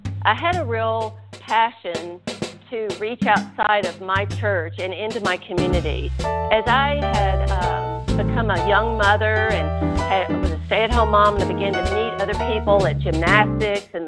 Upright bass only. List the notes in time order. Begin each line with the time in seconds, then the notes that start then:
5.57 muted upright bass stroke
5.73 C2
6.19 E2
6.52 muted upright bass stroke
6.66 D2
7.13 C2
7.61 B1
8.08 A1
8.55 B1
9.02 F#2
9.49 E2
9.95 F2
10.43 E2
10.90 D2
11.36 F#2
11.83 E2
12.32 D#2
12.79 C#2
13.27 C2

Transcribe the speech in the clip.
I had a real passion to reach outside of my church and into my community. As I had um, become a young mother and had, was a stay-at-home mom, and I began to meet other people at gymnastics and